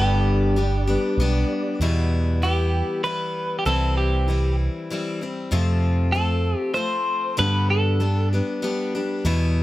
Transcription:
Already playing: picked electric bass G1, steel-string acoustic guitar G2 D3 G3 B3 D4 G4, tonewheel organ G3 D4 D5, clean electric guitar G4
0.56 steel-string acoustic guitar G3 B3 D4 G4
0.87 steel-string acoustic guitar G3 B3 D4 G4
1.18 picked electric bass B1, steel-string acoustic guitar G3 B3 D4 G4
1.80 picked electric bass E2, steel-string acoustic guitar E2 B2 E3 G3 B3 E4
2.42 steel-string acoustic guitar E3 G3 B3 E4, clean electric guitar G4
3.04 steel-string acoustic guitar E3 G3 B3 E4, clean electric guitar B4
3.59 clean electric guitar G4
3.65 picked electric bass C2, steel-string acoustic guitar C3 E3 G3 C4 E4, clean electric guitar A4
3.98 clean electric guitar G4
4.28 steel-string acoustic guitar E3 G3 C4 E4
4.90 steel-string acoustic guitar E3 G3 C4 E4
5.21 steel-string acoustic guitar G3 C4 E4
5.51 steel-string acoustic guitar F2 C3 F3 A3 C4 F4, picked electric bass F2
6.12 steel-string acoustic guitar F3 A3 C4 F4, clean electric guitar A4
6.57 clean electric guitar G4
6.74 steel-string acoustic guitar F3 A3 C4 F4, clean electric guitar C5
7.37 steel-string acoustic guitar G2 D3 G3 B3 D4 G4, picked electric bass G2, clean electric guitar B4
7.70 clean electric guitar A4
8.00 steel-string acoustic guitar G3 B3 D4 G4
8.33 steel-string acoustic guitar G3 B3 D4 G4
8.62 steel-string acoustic guitar G3 B3 D4 G4
8.95 steel-string acoustic guitar G3 B3 D4 G4
9.25 steel-string acoustic guitar E2 B2 E3 G3 B3 E4, picked electric bass E2

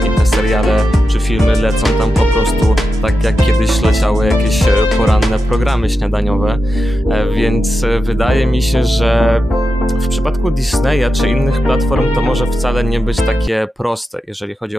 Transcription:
Already playing: sub bass F1, analog synth pad C3 A3 F4, violin section C5
0.01 synth pluck A3 C4 F4 A4, closed hi-hat, shaker
0.17 sub bass F1, kick, shaker
0.32 cello A4, finger snap, cross-stick, snare, closed hi-hat, high timbale, shaker
0.47 shaker
0.63 sub bass A1, synth pluck A3 C4 F4 A4, cello G4, closed hi-hat
0.78 shaker
0.93 sub bass G1, analog synth pad D3 A#3 G4, synth pluck A#3 D4 G4 A#4, kick, closed hi-hat, shaker
1.09 shaker
1.24 closed hi-hat
1.39 sub bass F1, synth pluck A#3 D4 G4 A#4, violin section D5, kick, shaker
1.55 closed hi-hat, shaker
1.70 violin section C5, shaker
1.85 sub bass G1, synth pluck A#3 D4 G4 A#4, violin section A#4, finger snap, snare, closed hi-hat, shaker
2.01 shaker
2.16 sub bass E1, analog synth pad D3 G#3 E4, synth pluck B3 D4 E4 G#4, violin section A#4, kick, closed hi-hat, shaker
2.32 shaker
2.46 synth pluck B3 D4 E4 G#4, closed hi-hat, shaker
2.62 sub bass E1, kick, shaker
2.77 finger snap, cross-stick, snare, closed hi-hat, shaker
2.93 shaker
3.08 sub bass G#1, closed hi-hat
3.23 shaker
3.38 sub bass A1, analog synth pad C3 A3, synth pluck A3 C4 E4 A4, violin section C5, kick, closed hi-hat, shaker
3.54 shaker
3.69 closed hi-hat, high timbale
3.84 sub bass G1, synth pluck A3 C4 E4 A4, violin section E5, kick, high timbale, shaker
4.00 closed hi-hat, shaker
4.15 shaker
4.30 sub bass A1, synth pluck A3 C4 E4 A4, violin section D5, closed hi-hat, shaker
4.46 shaker
4.61 sub bass F1, synth pluck A3 C4 F4 A4, analog synth pad A3 F4, violin section C5, kick, closed hi-hat, shaker
4.76 shaker
4.91 synth pluck A3 C4 F4 A4, snare, closed hi-hat, shaker
5.07 sub bass F1, kick, shaker
5.22 finger snap, cross-stick, snare, closed hi-hat, high timbale, shaker
5.38 shaker
5.53 sub bass A1, closed hi-hat
5.68 shaker
5.83 sub bass G1, analog synth pad D3 A#3 G4, synth pluck A#3 D4 G4 A#4
6.29 synth pluck A#3 D4 G4 A#4, violin section D5
6.60 violin section C5
6.75 synth pluck A#3 D4 G4 A#4, violin section A#4
7.05 sub bass E1, analog synth pad D3 G#3 E4, synth pluck B3 D4 E4 G#4, violin section A#4
7.36 synth pluck B3 D4 E4 G#4
8.28 sub bass A1, analog synth pad C3 A3, synth pluck A3 C4 E4 A4, violin section C5
8.74 synth pluck A3 C4 E4 A4, violin section E5
9.20 synth pluck A3 C4 E4 A4, violin section D5
9.50 sub bass F1, synth pluck A3 C4 F4 A4, analog synth pad A3 F4, violin section C5
9.81 synth pluck A3 C4 F4 A4
10.73 sub bass G1, analog synth pad D3 A#3 G4, synth pluck A#3 D4 G4 A#4
11.19 synth pluck A#3 D4 G4 A#4, violin section D5
11.50 violin section C5
11.65 synth pluck A#3 D4 G4 A#4, violin section A#4
11.95 sub bass E1, analog synth pad G#3 E4, synth pluck B3 D4 E4 G#4, violin section A#4
12.26 synth pluck B3 D4 E4 G#4
13.18 sub bass A1, analog synth pad C3 A3, synth pluck A3 C4 E4 A4, violin section C5

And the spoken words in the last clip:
I te seriale czy filmy lecą tam po prostu tak jak kiedyś leciały jakieś poranne programy śniadaniowe, więc wydaje mi się, że w przypadku Disneya czy innych platform to może wcale nie być takie proste, jeżeli chodzi